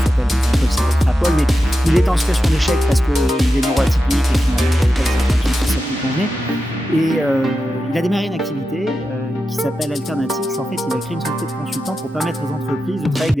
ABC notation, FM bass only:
X:1
M:4/4
L:1/16
Q:"Swing 16ths" 1/4=126
K:Gm
V:1 name="FM bass" clef=bass
C,,2 C,,4 D,,4 C,,3 C,,2 C,, | C,, B,,,3 C,,2 C,,2 C,,3 z4 C,,- | C,,2 C,,4 E,,2 C,,4 C,, B,,,2 C,, | z16 |
z16 | z16 | z16 |]